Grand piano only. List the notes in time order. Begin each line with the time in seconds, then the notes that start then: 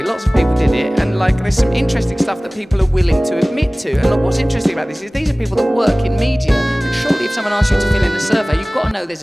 0.34 A3 C#4 D#4 F#4 B4
0.65 A3 C#4 D#4 F#4 B4
1.57 A#3 C#4 F4 G#4 C5
3.09 A#3 C#4 F4 G#4 D#5
4.02 A#3 C4 F4 G#4 C5
4.09 C#4
5.55 A#3 C4 F4 G#4 C5 G#5
5.63 C#4
5.67 F#5
5.88 F5
6.18 D#5
6.48 A#3 C#4 F4 G#4 A#4
7.70 G#3 D4 F4 G4 B4
8.01 G3 D4 F4 G4 D5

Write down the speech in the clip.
Lots of people did it, and like there's some interesting stuff that people are willing to admit to. And like, what's interesting about this is these are people that work in media, and surely if someone asks you to fill in a survey, you've got to know there's